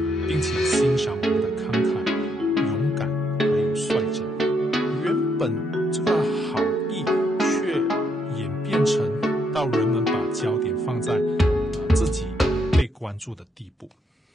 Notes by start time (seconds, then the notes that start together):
Already playing: E2 E3 G#3 B3 E4 F#4 G#4, reverse cymbal
0.23 F#4
0.56 F#4
0.73 F#3 A3 C#4 F#4 G#4
1.23 A3 C#4 F#4 G#4 A4
1.73 A3 C#4 F#4 G#4
2.06 C#3 G#3 C#4 E4 G#4
2.40 E4
2.56 G#3 C#4 E4 G#4
3.40 D3 A3 D4 F#4 G#4
3.90 A3 D4 F#4 A4
4.40 A3 D4 F#4 A4
4.73 E3 B3 E4 F#4 G#4
5.07 E4
5.73 F#4
6.06 F#3 A3 C#4 F#4 G#4
6.56 A3 C#4 F#4 G#4 A4
7.07 A3 C#4 F#4 G#4
7.40 C#3 G#3 C#4 E4 G#4
7.74 E4
7.90 G#3 C#4 E4 G#4
8.73 D3 A3 D4 F#4 G#4
9.23 A3 D4 F#4 A4
9.73 A3 D4 E4 F#4 A4
10.06 E3 B3 E4 F#4 G#4
10.40 F#4
11.07 G#4
11.39 F#1 F#3 A3 C#4 F#4 G#4, kick, closed hi-hat
11.73 closed hi-hat
11.90 A1 A3 C#4 F#4 G#4 A4, kick
12.07 closed hi-hat
12.40 F#1 A3 C#4 F#4 G#4, cross-stick, snare, closed hi-hat
12.73 C#2 C#3 G#3 C#4 E4 G#4, kick, closed hi-hat